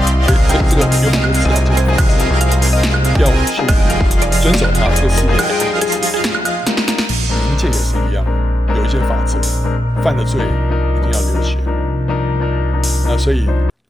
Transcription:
Already playing: C2 C4 G4 D5 D#5 F5 C6
0.07 closed hi-hat
0.28 C2 G#4 F5, kick, closed hi-hat, crash, high woodblock
0.49 F3 C4 D#4 G#4 G5, closed hi-hat
0.60 C2 C4 G#4 A#4 D#5 F5, kick
0.71 closed hi-hat
0.81 F3 C4 D#4 G#4 D#5, closed hi-hat
0.92 open hi-hat
1.12 F3 C4 D#4 G#4 D#5, snare, closed hi-hat
1.24 high woodblock
1.34 closed hi-hat
1.44 C2 F3 C4 D#4 G#4 A#4 D#5 G#5
1.56 closed hi-hat
1.77 C5, closed hi-hat
1.86 F3 C4 D#4 G#4
1.98 C2 F5, kick, closed hi-hat, crash, high woodblock
2.09 D#5
2.19 F3 C4 D#4 G#4, closed hi-hat
2.30 C2 C4 G#4 A#4 D#5 F5
2.41 F5, closed hi-hat
2.50 F3 C4 D#4 G#4, closed hi-hat
2.62 open hi-hat
2.73 D#5
2.82 F3 C4 D#4 G#4, snare, closed hi-hat
2.94 high woodblock
3.05 closed hi-hat
3.14 C2 F3 C4 D#4 G#4 A#4 D#5 G#5, kick
3.26 closed hi-hat
3.47 closed hi-hat
3.57 G3 D#4 F4 G#4
3.68 F1 F3 F4 G#4 D#5 G5, kick, closed hi-hat, crash, high woodblock
3.89 G3 D#4 F4 G#4 F5, closed hi-hat
4.01 F1 F3 F4 F5, kick
4.11 closed hi-hat
4.21 G3 D#4 F4 G#4 D5, closed hi-hat
4.32 open hi-hat
4.53 G3 D#4 F4 G#4 D5, snare, closed hi-hat
4.64 high woodblock
4.75 closed hi-hat
4.85 F1 F3 D#4 F4 G#4 D5 D#5 G#5
4.96 closed hi-hat
5.18 A#4, closed hi-hat
5.27 G3 D#4 F4 G#4
5.39 F3 F4 G#4 D#5 G5, closed hi-hat, crash, high woodblock
5.50 G#4
5.59 G3 D#4 F4 G#4, closed hi-hat
5.71 F3 F4 G#4 D#5 F5
5.81 G#4, closed hi-hat
5.91 G3 D#4 F4 G#4, closed hi-hat
6.03 open hi-hat
6.14 G#4
6.23 G3 D#4 F4 G#4, snare, closed hi-hat
6.35 high woodblock
6.45 closed hi-hat, high woodblock
6.66 G3 D#4 F4 A#4, snare, closed hi-hat
6.77 snare
6.87 G3 D#4 F4 A#4, snare, closed hi-hat
6.98 snare
7.09 A#1, crash
7.29 G#3 C4 D4 A#4
7.61 G#3 C4 D4 A#4
7.73 open hi-hat
7.93 G#3 C4 D4 A#4
8.25 G#3 C4 D4 A#4
8.68 G#3 C4 D4 A#4
9.00 G#3 C4 D4 A#4
9.32 G#3 C4 D4 A#4
9.43 open hi-hat
9.63 G#3 C4 D4 A#4
9.95 G#3 C4 D4 A#4
10.38 F3 D4 D#4 A#4
10.49 C2
10.70 F3 D4 D#4 A#4
11.02 F3 D4 D#4 A#4
11.13 open hi-hat
11.34 F3 D4 D#4 A#4
11.66 F3 D4 D#4 A#4
12.08 F3 D4 D#4 A#4
12.40 F3 D4 D#4 A#4
12.72 F3 D4 D#4 A#4
12.84 open hi-hat
13.04 F3 D4 D#4 A#4
13.46 F3 D4 D#4 C5

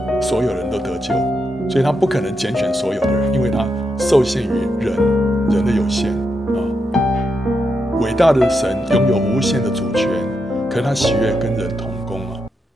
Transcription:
Already playing: C2 F#3 D#5 F#5
0.08 F#4 D#5
0.62 C4
1.10 C3 F5
1.60 F#3
2.07 F#4
2.54 C4 D#5
3.02 C#2 C#5
3.53 G#3
4.00 F4 C5
4.50 A#3
4.97 C#2 A#4
5.48 G#3
5.97 F4
6.47 A#3
6.94 C2 G5
7.45 A#3
7.92 E4
8.41 C4 E5
8.91 G2 D5
9.43 A#3
9.94 E4 C5
10.50 C4
11.01 A#1 A#3 C4 F4 C#5

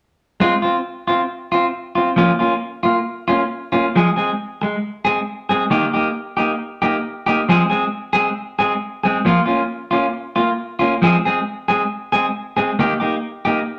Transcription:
0.40 G#3 C4 F4
0.62 C4 F4
1.07 C4 F4
1.52 C4 F4
1.95 C4 F4
2.16 F3 A#3 C#4 F4
2.39 A#3 C#4 F4
2.83 A#3 F4, muted clean electric guitar stroke
3.28 A#3 C#4 F4
3.72 A#3 C#4 F4
3.96 F3 G#3 G#4, muted clean electric guitar stroke
4.16 G#3 C4 G#4
4.62 G#3, muted clean electric guitar stroke
5.05 G#3 C4 G#4
5.49 G#3 C4 G#4
5.70 D#3 A#3 D#4 G4
5.94 A#3 D#4 G4
6.37 A#3 D#4 G4
6.82 A#3 D#4 G4
7.26 A#3 D#4 G4
7.49 F3 G#3 C4 G#4
7.70 G#3 C4 G#4
8.13 G#3 C4 G#4
8.59 G#3 C4 G#4
9.04 G#3 C4 G#4
9.25 F3 A#3 F4, muted clean electric guitar stroke
9.46 A#3 C#4 F4
9.91 A#3 C#4 F4
10.36 A#3 F4, muted clean electric guitar stroke
10.79 A#3 C#4 F4
11.02 F3 G#3 C4 G#4
11.25 G#3 C4 G#4
11.68 G#3 C4 G#4
12.12 G#3 C4 G#4
12.57 G#3 C4 G#4
12.79 D#3 A#3 D#4 G4
13.00 A#3 D#4 G4
13.45 A#3 D#4 G4

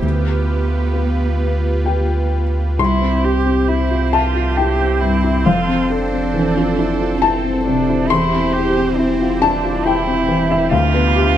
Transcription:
Already playing: G4
0.02 D2 B3 F4 B4
0.94 B3
1.84 F4 G4 G5
2.79 C2 C4 E4 G4 C5 C6
3.02 C4
3.24 G4
3.46 C4
3.68 E4
3.91 F4
4.13 F4 E5 A5
4.36 F4
4.57 E4 G4 G5
4.80 C4
5.01 G2 E4
5.24 E4
5.43 F1 F2 F4 A4 F5
5.68 C4
5.90 D4 A4
6.12 C4
6.34 E3
6.57 F4
6.79 E4
7.01 F4
7.21 C4 E4 A5
7.44 C4
7.65 C3 D4
7.89 E4
8.08 E1 E4 G4 C5 C6
8.12 E2
8.33 C4
8.53 G4
8.77 C4
8.98 C4 E4
9.22 F4
9.42 D4 E4 A5
9.64 F4
9.85 E4 G5
10.07 C4
10.28 E3
10.49 E4 E5
10.71 D2 D4 F4 B4 F5
10.94 B3
11.16 G4

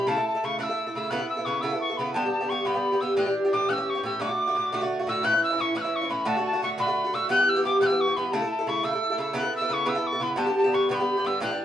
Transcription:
0.07 C#3 A3 E4 A4 A5
0.16 A3 E4 A4
0.28 A5
0.35 A3 E4 A4
0.44 C#3 A3 E4 A4 C#6
0.59 C#3 A3 E4 A4 F#6
0.63 E6
0.69 A3 E4 A4
0.87 A3 E4 A4
0.95 C#3 A3 E4 A4 E6
1.10 C#3 B3 E4 A4 F#6
1.19 B3 E4 A4
1.29 E6
1.37 B3 E4 A4
1.45 C#3 B3 E4 A4 C#6
1.61 C#3 B3 E4 A4 E6
1.72 B3 E4 A4
1.81 C#6
1.90 B3 E4 A4
1.97 C#3 B3 E4 A4 B5
2.14 G2 D3 B3 G4 A5
2.25 D3 B3 G4
2.33 A5
2.41 D3 B3 G4
2.49 G2 D3 B3 G4 C#6
2.65 G2 D3 B3 G4 B5
2.74 D3 B3 G4
2.92 D3 B3 G4
3.01 G2 D3 B3 G4 E6
3.17 A2 E3 D4 G4 F#6
3.26 E3 D4 G4
3.45 E3 D4 G4
3.53 A2 E3 D4 G4 D6
3.69 A2 E3 C#4 G4 F#6
3.73 E6
3.77 E3 C#4 G4
3.90 C#6
3.95 E3 C#4 G4
4.03 A2 E3 C#4 G4 E6
4.20 A2 D3 A3 F#4 D6
4.29 D3 A3 F#4
4.47 D3 A3 F#4
4.55 A2 D3 A3 F#4
4.72 A2 D3 A3 F#4
4.81 D3 A3 F#4
4.99 D3 A3 F#4
5.07 A2 D3 A3 F#4 E6
5.23 A2 E3 C#4 E4 F#6
5.33 E3 C#4 E4
5.44 E6
5.50 E3 C#4 E4
5.58 A2 E3 C#4 E4 C#6
5.75 A2 E3 C#4 E4 F#6
5.81 C#4 E4 E6
5.86 E3
5.96 C#6
6.01 E3 C#4 E4
6.09 A2 E3 C#4 E4 B5
6.25 A2 D3 A3 F#4 A5
6.37 D3 A3 F#4
6.46 A5
6.53 D3 A3 F#4
6.62 A2 D3 A3 F#4 C#6
6.78 A2 D3 A3 F#4 B5
6.87 D3 A3 F#4
7.04 D3 A3 F#4
7.13 A2 D3 A3 F#4 E6
7.29 G2 E3 B3 G4 F#6
7.38 E3 B3 G4
7.49 E6
7.56 E3 B3 G4
7.63 G2 E3 B3 G4 D6
7.81 G2 E3 B3 G4 F#6
7.86 G4 E6
7.91 E3 B3
8.01 C#6
8.08 E3 B3 G4
8.17 G2 E3 B3 G4 B5
8.32 C#3 A3 E4 A4 A5
8.42 A3 E4 A4
8.51 A5
8.59 A3 E4 A4
8.67 C#3 A3 E4 A4 C#6
8.83 C#3 A3 E4 A4 E6
8.93 A3 E4 A4
9.10 A3 E4 A4
9.18 C#3 A3 E4 A4 E6
9.33 C#3 B3 E4 A4 F#6
9.43 B3 E4 A4
9.56 E6
9.61 B3 E4 A4
9.69 C#3 B3 E4 A4
9.73 C#6
9.86 C#3 B3 E4 A4 E6
9.95 B3 E4 A4
10.07 C#6
10.13 B3 E4 A4
10.20 C#3 B3 E4 A4 B5
10.36 G2 D3 B3 G4 A5
10.46 D3 B3 G4
10.58 A5
10.64 D3 B3 G4
10.72 G2 D3 B3 G4 C#6
10.89 G2 D3 B3 G4 C#6
10.95 B5
11.00 D3 B3 G4
11.17 D3 B3 G4
11.25 G2 D3 B3 G4 E6
11.40 A2 E3 D4 G4 F#6
11.51 E3 D4 G4

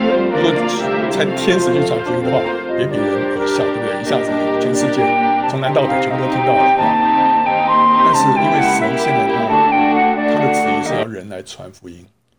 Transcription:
Already playing: F2 F3 C4
0.03 F4
0.10 G3 F4 C5
0.18 F4 A4
0.33 D2 D3 F3 A#3 D4 A#4 D5
0.47 A#3
0.56 A#3 F4 D5 F5
0.63 F4 A#4
0.79 C2 C3 A3 G4 A#4 E5
0.95 A#3
1.03 E4 G4 C5
1.10 G3 E4 G4
1.26 F2 F3 A3 C4 A4 F5
1.42 A3
1.51 F4 C5
1.58 F4
1.74 A3 C4 A4 F5
1.90 F4
1.98 F4 C5
2.06 D4 F5
2.21 C4 A4 F5
2.37 F4
2.45 A#3 F4 C5
2.53 A3
2.68 G2 D#5
2.91 A#3 D4 G4 A#4 D5
3.14 G2 G4 C5
3.37 D4 G4 A#4
3.60 G2 G4 D5
3.83 D4 G4 A#4
4.05 A#2 D4 G4 A#4 D#5
4.28 G3 D4 G4 A#4
4.51 A#2 G4
4.74 D4 G4 A#4 D5
4.96 A#2 G4 G5
5.19 D4 G4 A#4
5.42 C3 A5
5.64 C4 D#4 G4 G5
5.87 C3 G4 F5
6.10 C4 D#4 G4 C5 D#5
6.32 C3 G4 G5
6.55 C4 D#4 G4
6.77 D#2 D#3 C4 D#4 G4 A5
7.00 C4 D#4 G4
7.23 D#2 C5
7.45 C4 D#4 G4 D#5 G5
7.67 D#2 C5 C6
7.91 C4 D#4 G4
8.13 C#2 C#3 A5
8.36 A#3 E4 G4 G5
8.58 C#2 F#5
8.80 A#3 E4 G4 A#4 E5
9.03 C#2 G5
9.26 A#3 E4 G4
9.49 D2 D3 A3 D4 F#4 A5
9.71 A3 D4 F#4 G5
9.94 D2 A4 F#5
10.16 A3 D4 F#4 D5
10.40 D2 A4 F#5
10.63 A3 D4 F#4
10.86 D#2 D#3 G3 A#3 G4 D#5

